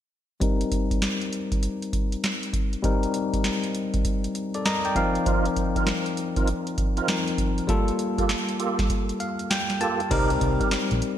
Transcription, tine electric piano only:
0.40 2.79 G3 medium
0.40 2.80 C4 medium
0.40 2.80 D#4 medium
0.40 2.81 A#4 medium
2.83 4.91 G3 medium
2.83 4.92 C4 medium
2.83 4.92 D#4 medium
2.83 4.33 A#4 medium
4.55 4.65 A4 medium
4.55 4.65 D5 medium
4.66 4.84 A#4 medium
4.66 4.84 D#5 medium
4.66 4.94 A#5 medium
4.85 5.14 D5 medium
4.85 5.14 G5 medium
4.95 7.04 F3 medium
4.95 7.04 C4 medium
4.95 7.04 D#4 medium
4.95 7.05 A#4 medium
4.95 5.24 F5 medium
7.08 7.68 F3 medium
7.08 7.69 C4 medium
7.08 7.69 D#4 soft
7.08 7.69 A#4 medium
7.67 10.06 G3 medium
7.67 10.07 A#3 medium
7.67 10.07 F4 medium
7.67 10.08 A4 medium
9.20 9.48 F5 medium
9.50 9.79 G5 medium
9.81 10.09 A5 medium
10.10 11.18 G3 medium
10.10 11.18 C4 medium
10.10 11.18 D#4 medium
10.10 11.18 A#4 loud

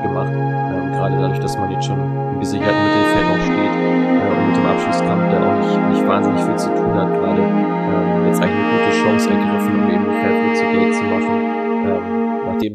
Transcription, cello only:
2.62 3.47 D#4 loud
3.46 4.31 C4 medium
4.29 5.13 A#3 medium
5.12 6.78 G#3 medium
7.22 7.63 G#3 medium
7.62 8.47 F3 medium
8.46 9.28 A#3 loud
9.27 10.10 G#3 medium
10.11 11.77 A#3 medium

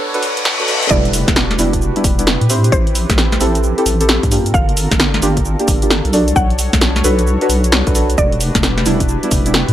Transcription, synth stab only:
0.00 0.11 D4 medium
0.00 0.11 F#4 medium
0.00 0.11 A4 medium
0.00 0.11 B4 loud
0.14 0.21 D4 medium
0.14 0.21 F#4 medium
0.14 0.21 A4 medium
0.14 0.21 B4 loud
0.59 0.66 D4 medium
0.59 0.66 F#4 medium
0.59 0.66 A4 medium
0.59 0.66 B4 medium
0.68 0.79 D4 medium
0.68 0.79 F#4 medium
0.68 0.79 A4 medium
0.68 0.80 B4 loud
0.91 1.55 G3 loud
0.91 1.55 B3 medium
0.91 1.55 D4 medium
0.91 1.55 E4 loud
1.59 1.70 G3 loud
1.59 1.70 B3 medium
1.59 1.70 D4 medium
1.59 1.70 E4 loud
1.96 2.15 G3 medium
1.96 2.15 B3 medium
1.96 2.15 D4 medium
1.96 2.15 E4 medium
2.19 2.25 G3 medium
2.19 2.25 B3 medium
2.19 2.25 D4 medium
2.19 2.25 E4 medium
2.50 2.67 C4 medium
2.50 2.67 E4 medium
2.50 2.67 G4 medium
2.50 2.67 C5 medium
3.41 3.74 C4 medium
3.41 3.74 E4 medium
3.41 3.74 G4 medium
3.41 3.74 A4 loud
3.78 3.84 C4 loud
3.78 3.84 E4 medium
3.78 3.84 G4 medium
3.78 3.84 A4 loud
4.00 4.07 C4 medium
4.00 4.07 E4 medium
4.00 4.07 G4 medium
4.00 4.07 A4 medium
4.09 4.20 C4 medium
4.09 4.20 E4 medium
4.09 4.20 G4 medium
4.09 4.20 A4 medium
4.32 4.43 A#3 medium
4.32 4.43 D4 medium
4.32 4.43 F4 medium
4.32 4.43 G4 medium
5.22 5.34 A#3 loud
5.22 5.34 D4 medium
5.22 5.34 F4 medium
5.22 5.34 G4 loud
5.60 5.79 A#3 medium
5.60 5.79 D4 medium
5.60 5.79 F4 medium
5.60 5.79 G4 medium
5.82 5.89 A#3 medium
5.82 5.89 D4 medium
5.82 5.89 F4 medium
5.82 5.89 G4 medium
6.13 6.30 D4 medium
6.13 6.30 F#4 medium
6.13 6.30 A4 medium
6.13 6.30 D5 medium
7.04 7.38 D4 loud
7.04 7.38 F#4 medium
7.04 7.38 A4 medium
7.04 7.38 B4 loud
7.41 7.48 D4 loud
7.41 7.48 F#4 medium
7.41 7.48 A4 medium
7.41 7.48 B4 loud
7.87 7.94 D4 medium
7.87 7.94 F#4 medium
7.87 7.94 A4 medium
7.87 7.94 B4 medium
7.95 8.07 D4 medium
7.95 8.07 F#4 medium
7.95 8.07 A4 medium
7.95 8.07 B4 loud
8.86 8.98 G3 loud
8.86 8.98 B3 medium
8.86 8.98 D4 medium
8.86 8.98 E4 loud
9.23 9.43 G3 medium
9.23 9.43 B3 medium
9.23 9.43 D4 medium
9.23 9.43 E4 medium
9.46 9.53 G3 medium
9.46 9.53 B3 medium
9.46 9.53 D4 medium
9.46 9.53 E4 medium

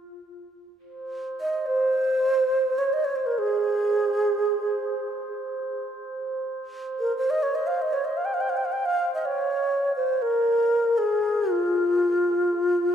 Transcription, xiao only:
1.41 1.68 D#5 medium
1.66 2.80 C5 medium
2.78 2.95 C#5 medium
2.93 3.06 D#5 medium
3.05 3.17 C#5 medium
3.16 3.28 C5 medium
3.26 3.40 A#4 medium
3.38 5.25 G#4 medium
7.00 7.16 A#4 medium
7.18 7.32 C5 medium
7.30 7.44 D#5 medium
7.43 7.57 C#5 medium
7.55 7.68 D#5 medium
7.67 7.83 F5 medium
7.82 7.94 D#5 medium
7.93 8.06 C#5 medium
8.05 8.19 D#5 medium
8.17 8.27 F5 medium
8.25 8.35 G5 medium
8.34 8.42 F5 medium
8.41 8.51 G5 medium
8.50 8.58 F5 medium
8.57 8.67 G5 medium
8.65 8.74 F5 medium
8.72 8.87 G5 medium
8.86 9.14 F5 medium
9.15 9.27 D#5 medium
9.25 9.93 C#5 medium
9.96 10.23 C5 medium
10.22 10.99 A#4 medium
10.98 11.52 G#4 medium
11.50 12.95 F4 medium

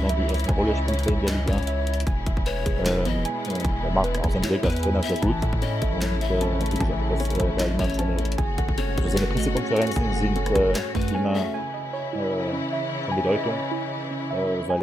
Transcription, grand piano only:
5.23 6.21 E3 medium
5.42 6.41 A3 medium
5.62 6.39 C#4 medium
5.82 6.20 E4 medium
6.21 7.20 E4 medium
6.41 7.18 C#4 medium
6.61 6.99 A3 medium
6.80 7.79 E3 medium
7.00 7.99 A3 medium
7.20 7.97 C#4 medium
7.40 7.78 E4 medium
7.79 8.38 E4 medium
7.99 8.38 C#4 medium
8.19 8.38 A3 medium
8.38 9.37 G#4 medium
8.58 9.57 A3 medium
8.78 9.55 C#4 loud
8.98 9.36 F#4 medium
9.37 10.36 F#4 medium
9.57 10.34 C#4 loud
9.76 10.14 A3 medium
9.96 10.95 G#4 loud
10.16 11.15 A3 medium
10.36 11.13 C#4 medium
10.55 10.93 F#4 medium
10.95 11.54 F#4 medium
11.15 11.54 C#4 loud
11.34 11.54 A3 medium

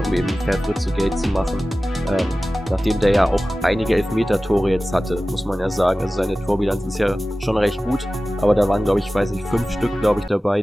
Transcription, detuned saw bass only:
0.05 0.21 E1 loud
0.52 0.69 E1 medium
1.00 1.08 E1 medium
1.12 1.49 D1 medium
1.48 1.64 E1 medium
1.95 2.12 E1 loud
2.43 2.59 E1 medium
2.90 2.99 E1 medium
3.02 3.39 D1 medium
3.38 3.54 E1 medium
3.62 10.28 F#1 medium

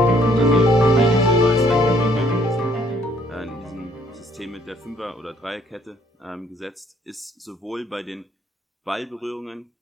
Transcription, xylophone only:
0.00 0.11 C6 medium
0.22 0.41 D6 medium
0.51 0.71 D6 medium
0.66 0.85 G5 medium
0.81 1.00 D6 medium
1.26 1.45 A5 loud
1.41 1.60 D6 medium
1.70 1.89 C6 medium
2.00 2.19 D6 medium
2.29 2.49 D6 medium
2.44 2.64 G5 medium
2.59 2.78 D6 medium
3.03 3.23 A#5 loud
3.18 3.38 D#6 medium
3.48 3.67 D6 medium
3.77 3.97 D#6 medium
4.07 4.27 D#6 medium
4.37 4.56 D#6 medium
4.81 5.01 A#5 medium
4.97 5.16 D#6 medium
5.26 5.46 D6 medium
5.56 5.75 D#6 medium
5.86 6.05 D#6 medium
6.15 6.35 D#6 medium

